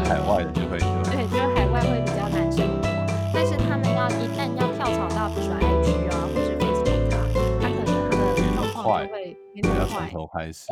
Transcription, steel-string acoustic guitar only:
\new Staff \with { instrumentName = "Steel-string acoustic guitar" } { \time 4/4 \key d \mixolydian \tempo 4 = 119 <d a b fis'>8 <a b fis'>8 <d a b fis'>4 r8 <a b fis'>8 <d a b fis'>8 <a b fis'>8 | <c e g d' e'>8 <g d' e'>8 <c e g d' e'>4 r8 <g d' e'>8 <c e g d' e'>8 <g d' e'>8 | <e g cis' e'>8 <g cis' e'>8 <e g cis' e'>4 r8 <g cis' e'>8 <e g cis' e'>8 <g cis' e'>8 | <d a c' fis'>8 <a c' fis'>8 <d a c' fis'>4 r8 <a c' fis'>8 <d a c' fis'>8 <a c' fis'>8 |
<g b d'>8 <g b d'>8 r2 <g b d'>8 r8 | }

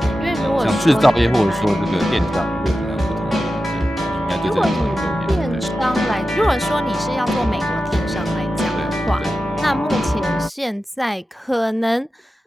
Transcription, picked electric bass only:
\new Staff \with { instrumentName = "Picked electric bass" } { \clef bass \time 4/4 \key a \mixolydian \tempo 4 = 91 a,,8 a,,4. a,,4 a,,8 a,,8 | a,,8 a,,4. a,,4 e,16 cis,16 b,,16 a,,16 | a,,8 a,,4. a,,4 a,,8 a,,8 | a,,8 a,,4. a,,4 a,,8 a,,8 | }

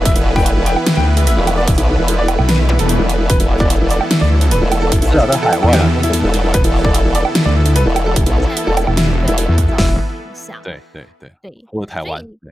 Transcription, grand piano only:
\new Staff \with { instrumentName = "Grand piano" } { \time 4/4 \key c \major \tempo 4 = 148 e''16 e'16 e'16 g''16 e'16 e'16 g''16 e'16 e'16 g''16 e'16 e'16 e''16 e'16 e'16 d''16 | e'16 e'16 r16 e'16 e'16 d''16 e'16 e'16 b'16 e'16 e'16 a'16 e'16 e'16 r16 e'16 | b'16 e'16 e'16 d''16 e'16 e'16 d''16 e'16 e'16 d''16 e'16 e'16 b'16 e'16 e'16 a'16 | e'16 e'16 r16 e'16 e'16 a'16 e'16 e'16 g'16 e'16 e'16 e'16 e'16 e'16 r16 e'16 |
b'16 e'16 e'16 d''16 e'16 e'16 d''16 e'16 e'16 d''16 e'16 e'16 b'16 e'16 e'16 a'16 | e'16 e'16 r16 e'16 e'16 a'16 e'16 e'16 e'16 e'16 e'16 e'16 e'16 e'16 r16 e'16 | e'8 r2. r8 | }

